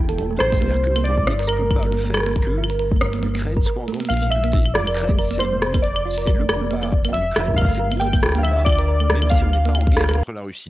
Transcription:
Already playing: analog synth bass E1
0.09 synth arpeggio sound A4, closed hi-hat
0.18 synth arpeggio sound A4, closed hi-hat
0.31 synth arpeggio sound A3
0.39 analog synth bass A1, synth arpeggio sound A4, synth keys C5, cross-stick, claves
0.52 synth arpeggio sound A3, kick, closed hi-hat
0.62 analog synth bass C2, synth arpeggio sound A#3, closed hi-hat
0.74 synth arpeggio sound A#3
0.96 synth arpeggio sound A#3, closed hi-hat, claves
1.04 synth keys D5, closed hi-hat
1.18 kick
1.27 analog synth bass G1, synth arpeggio sound E4, cross-stick
1.39 synth arpeggio sound A#4, closed hi-hat
1.47 synth keys A#4, synth arpeggio sound A#4, closed hi-hat, claves
1.61 synth arpeggio sound A3
1.71 synth arpeggio sound A#4, kick, claves
1.83 synth arpeggio sound A#3, closed hi-hat
1.92 synth arpeggio sound A#3, closed hi-hat
2.05 synth arpeggio sound A#3
2.14 cross-stick, claves
2.17 cross-stick
2.20 cross-stick
2.23 cross-stick
2.26 synth arpeggio sound A#3, cross-stick, closed hi-hat
2.29 cross-stick
2.31 cross-stick
2.33 kick, cross-stick, closed hi-hat
2.58 synth arpeggio sound E4
2.64 claves
2.70 synth arpeggio sound A#4, closed hi-hat
2.79 synth arpeggio sound A#4, closed hi-hat
2.92 synth arpeggio sound A3, kick
3.01 analog synth bass G1, synth arpeggio sound A#4, cross-stick
3.13 synth arpeggio sound A#3, closed hi-hat
3.23 synth arpeggio sound A#3, closed hi-hat
3.35 synth arpeggio sound A#3
3.57 synth arpeggio sound A#4, kick
3.66 synth arpeggio sound A#4
3.88 synth arpeggio sound A3, closed hi-hat
3.94 closed hi-hat
4.00 synth arpeggio sound A#3, closed hi-hat
4.05 synth keys F5, closed hi-hat
4.10 analog synth bass A#1, synth arpeggio sound A#3, closed hi-hat, claves
4.14 closed hi-hat
4.17 closed hi-hat
4.22 synth arpeggio sound A#3
4.30 synth keys E5, claves
4.44 synth arpeggio sound A#3, closed hi-hat
4.53 kick, closed hi-hat
4.65 claves
4.74 analog synth bass F1, synth arpeggio sound F4, synth keys D5, cross-stick, cabasa
4.87 synth arpeggio sound A#4, closed hi-hat, claves
4.97 synth arpeggio sound A#4, closed hi-hat
5.09 synth arpeggio sound A3, kick
5.19 synth arpeggio sound A#4, claves
5.31 synth arpeggio sound A#3, closed hi-hat
5.39 synth arpeggio sound A#3, synth keys C5, closed hi-hat, claves
5.52 synth arpeggio sound A#3
5.62 cross-stick
5.74 synth arpeggio sound A#3, kick, closed hi-hat, claves
5.82 synth keys D5, closed hi-hat
5.96 claves
6.05 synth arpeggio sound F4
6.18 synth arpeggio sound A#4, closed hi-hat
6.27 synth arpeggio sound A#4, kick, closed hi-hat, claves
6.39 synth arpeggio sound A3
6.49 analog synth bass F1, synth arpeggio sound A#4, cross-stick, cabasa, claves
6.61 synth arpeggio sound A#3
6.71 synth arpeggio sound A#3, closed hi-hat
6.83 synth arpeggio sound A#3, claves
6.92 kick
7.05 synth arpeggio sound A#3, closed hi-hat, cabasa, claves
7.13 analog synth bass F1, synth keys E5, closed hi-hat
7.36 analog synth bass F1, synth arpeggio sound F4, cross-stick, claves
7.48 synth arpeggio sound A#4, kick
7.50 kick
7.54 analog synth bass G1, synth keys F5, kick
7.58 synth arpeggio sound A#4, kick, closed hi-hat, claves
7.62 kick
7.65 kick
7.70 synth arpeggio sound A3
7.79 synth arpeggio sound A#4
7.92 synth arpeggio sound A#3, closed hi-hat, claves
8.00 synth arpeggio sound A#3, synth keys G5, closed hi-hat
8.13 synth arpeggio sound A#3, kick, claves
8.23 analog synth bass D2, cross-stick, cabasa
8.26 cross-stick
8.29 cross-stick
8.32 synth arpeggio sound A#3, cross-stick, closed hi-hat
8.38 synth keys F5
8.43 synth keys E5, closed hi-hat, claves
8.65 synth arpeggio sound F4, synth keys D5, kick, claves
8.69 claves
8.72 claves
8.79 synth arpeggio sound A#4, closed hi-hat
8.88 synth arpeggio sound A#4
9.00 synth arpeggio sound A3, claves
9.10 synth arpeggio sound A#4, cross-stick
9.22 synth arpeggio sound A#3, closed hi-hat, claves
9.30 synth arpeggio sound A#3, synth keys F5, kick, closed hi-hat
9.44 synth arpeggio sound A#3
9.53 claves
9.65 synth arpeggio sound A#3, closed hi-hat
9.75 closed hi-hat, claves
9.81 closed hi-hat
9.87 kick, closed hi-hat
9.92 closed hi-hat
9.97 analog synth bass D2, synth arpeggio sound F4, cross-stick, cabasa
10.01 cross-stick
10.04 cross-stick
10.09 synth arpeggio sound A#4, cross-stick, closed hi-hat, claves
10.11 cross-stick, closed hi-hat
10.15 synth arpeggio sound A#4, cross-stick

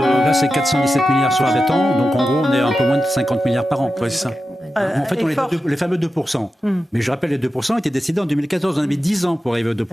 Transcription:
0.02 clean electric guitar C#4, flute F#5
0.51 clean electric guitar C4, flute F5
0.75 clean electric guitar C#4
0.98 clean electric guitar F#4, flute F#5
1.47 clean electric guitar D#4
1.71 clean electric guitar C#4
2.19 clean electric guitar C4
2.44 clean electric guitar C#4
2.67 clean electric guitar F#4
2.71 clean electric guitar A#4 C#5
2.79 clean electric guitar F#5

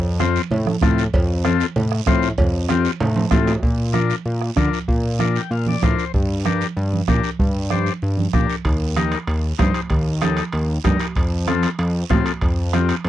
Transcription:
Already playing: analog synth bass F2
0.20 transistor combo organ C4 F4 C5, bombo rim, cowbell, high conga, short guiro
0.36 short guiro
0.51 analog synth bass A2, cowbell, low conga, long guiro
0.66 bombo rim, high conga
0.81 analog synth bass A2, transistor combo organ C4 F4 A4, bombo low, bombo rim, cowbell, high conga, low conga, short guiro
0.98 short guiro
1.14 analog synth bass F2, bombo low, cowbell, long guiro
1.44 transistor combo organ C4 F4 A4, bombo rim, cowbell, high conga, short guiro
1.60 short guiro
1.76 analog synth bass A2, cowbell, low conga, long guiro
1.92 bombo rim
2.06 analog synth bass A2, transistor combo organ C4 F4 C5, bombo low, bombo rim, cowbell, high conga, short guiro
2.22 short guiro
2.38 analog synth bass F2, bombo low, cowbell, low conga, long guiro
2.69 transistor combo organ C4 F4 G4, bombo rim, cowbell, high conga, short guiro
2.85 short guiro
3.00 analog synth bass A2, cowbell, low conga, high timbale, long guiro
3.16 high conga, high timbale
3.31 analog synth bass A2, transistor combo organ C4 F4 A4, bombo low, bombo rim, cowbell, high conga, low timbale, short guiro
3.47 low timbale, short guiro
3.63 analog synth bass A#2, bombo low, long guiro
3.93 transistor combo organ D4 F4 A#4, bombo rim, high conga, short guiro
4.10 short guiro
4.26 analog synth bass A#2, long guiro
4.42 bombo rim
4.56 analog synth bass D3, transistor combo organ D4 F4 A#4, bombo low, bombo rim, high conga, short guiro
4.73 short guiro
4.88 analog synth bass A#2, bombo low, long guiro
5.19 transistor combo organ D4 F4 A#4, bombo rim, high conga, short guiro
5.36 transistor combo organ G5, short guiro
5.51 analog synth bass A#2, transistor combo organ F5, long guiro
5.66 transistor combo organ D5, high conga
5.82 analog synth bass A2, transistor combo organ D4 F4 A#4 C5, bombo low, bombo rim, high conga, short guiro
5.99 short guiro
6.14 analog synth bass G2, bombo low, long guiro
6.45 transistor combo organ D4 G4 A#4, bombo rim, high conga, short guiro
6.61 short guiro
6.77 analog synth bass G2, long guiro
6.93 high conga
7.08 analog synth bass A#2, transistor combo organ D4 G4 A#4, bombo low, bombo rim, high conga, short guiro
7.24 short guiro
7.39 analog synth bass G2, bombo low, long guiro
7.70 transistor combo organ D4 G4 C5, bombo rim, high conga, short guiro
7.86 short guiro
8.02 analog synth bass G2, long guiro
8.18 high conga
8.33 analog synth bass A#2, transistor combo organ D4 G4 A#4, bombo low, bombo rim, high conga, short guiro
8.50 short guiro
8.65 analog synth bass D#2, bombo low, high timbale, long guiro
8.96 transistor combo organ D#4 G4 A#4, bombo rim, high conga, high timbale, short guiro
9.12 high timbale, short guiro
9.27 analog synth bass D#2, high timbale, long guiro
9.58 analog synth bass G2, transistor combo organ D#4 G4 C5, bombo low, bombo rim, high conga, high timbale, low timbale, short guiro
9.74 high timbale, short guiro
9.90 analog synth bass D#2, bombo low, high timbale, long guiro
10.22 transistor combo organ D#4 G4 A4, bombo rim, high conga, high timbale, short guiro
10.37 high timbale, short guiro
10.53 analog synth bass D#2, high timbale, long guiro
10.84 analog synth bass G2, transistor combo organ D#4 G4 A#4, bombo low, bombo rim, high conga, high timbale, low timbale, short guiro
11.00 high timbale, short guiro
11.15 analog synth bass F2, bombo low, high timbale, long guiro
11.47 transistor combo organ C4 F4 A4, bombo rim, high conga, high timbale, short guiro
11.63 high timbale, short guiro
11.79 analog synth bass F2, high timbale, long guiro
12.10 analog synth bass A2, transistor combo organ C4 F4 A4, bombo low, bombo rim, high conga, high timbale, low timbale, short guiro
12.26 high timbale, short guiro
12.41 analog synth bass F2, bombo low, high timbale, long guiro
12.73 transistor combo organ C4 F4 G4, bombo rim, high conga, high timbale, short guiro
12.89 high timbale, short guiro
13.04 analog synth bass F2, high timbale, long guiro

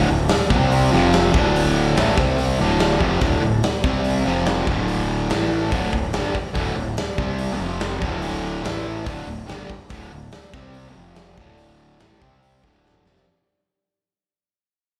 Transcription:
0.09 fingered electric bass D1, distorted electric guitar D2 A2
0.29 snare, open hi-hat
0.50 fingered electric bass C2, distorted electric guitar C3 G3 C4, kick
0.72 open hi-hat
0.92 fingered electric bass F1, distorted electric guitar F2 C3 F3, snare
1.13 snare, open hi-hat
1.33 fingered electric bass D1, distorted electric guitar D2 A2 D3, kick
1.56 open hi-hat
1.96 fingered electric bass A1, distorted electric guitar A2 E3 A3, snare, open hi-hat
2.16 fingered electric bass C2, distorted electric guitar C3 G3 C4, kick
2.38 open hi-hat
2.60 fingered electric bass D1, distorted electric guitar D2 A2 D3, snare
2.80 snare, open hi-hat
3.00 fingered electric bass F1, distorted electric guitar F2 C3 F3, kick
3.21 fingered electric bass D1, distorted electric guitar D2 A2 D3, kick, open hi-hat
3.41 fingered electric bass D1, distorted electric guitar D2 A2
3.63 snare, open hi-hat
3.84 fingered electric bass C2, distorted electric guitar C3 G3 C4, kick
4.04 open hi-hat
4.25 fingered electric bass F1, distorted electric guitar F2 C3 F3, snare
4.46 snare, open hi-hat
4.67 fingered electric bass D1, distorted electric guitar D2 A2 D3, kick
4.88 open hi-hat
5.30 fingered electric bass A1, distorted electric guitar A2 E3 A3, snare, open hi-hat
5.72 fingered electric bass D1, distorted electric guitar D2 A2 D3, kick, open hi-hat
5.93 fingered electric bass D1, distorted electric guitar D2 A2, kick
6.13 fingered electric bass G1, distorted electric guitar G2 D3 G3, snare, open hi-hat
6.34 muted distorted electric guitar stroke, muted fingered electric bass stroke, kick
6.54 fingered electric bass D1, distorted electric guitar D2 A2 D3, kick, open hi-hat
6.76 fingered electric bass D1, distorted electric guitar D2 A2
6.97 snare, open hi-hat
7.18 fingered electric bass C2, distorted electric guitar C3 G3 C4, kick
7.38 open hi-hat
7.58 fingered electric bass F1, distorted electric guitar F2 C3 F3
7.80 snare, open hi-hat
7.99 fingered electric bass D1, distorted electric guitar D2 A2 D3, kick
8.22 open hi-hat
8.63 fingered electric bass A1, distorted electric guitar A2 E3 A3, snare, open hi-hat
9.06 fingered electric bass D1, distorted electric guitar D2 A2 D3, kick, open hi-hat
9.27 fingered electric bass D1, distorted electric guitar D2 A2
9.46 fingered electric bass G1, distorted electric guitar G2 D3 G3, snare, open hi-hat
9.69 muted distorted electric guitar stroke, muted fingered electric bass stroke, kick
9.89 fingered electric bass D1, distorted electric guitar D2 A2 D3, kick, open hi-hat
10.12 fingered electric bass D1, distorted electric guitar D2 A2
10.32 snare, open hi-hat
10.53 fingered electric bass C2, distorted electric guitar C3 G3 C4, kick
10.74 open hi-hat
10.95 fingered electric bass F1, distorted electric guitar F2 C3 F3
11.16 snare, open hi-hat
11.38 fingered electric bass D1, distorted electric guitar D2 A2 D3, kick
11.58 open hi-hat
12.00 fingered electric bass A1, distorted electric guitar A2 E3 A3, snare, open hi-hat
12.20 fingered electric bass C2, distorted electric guitar C3 G3 C4, kick
12.43 open hi-hat
12.63 fingered electric bass D1, distorted electric guitar D2 A2 D3, kick, snare
12.86 snare
12.94 mid tom
13.05 fingered electric bass F1, distorted electric guitar F2 C3 F3, snare
13.16 snare

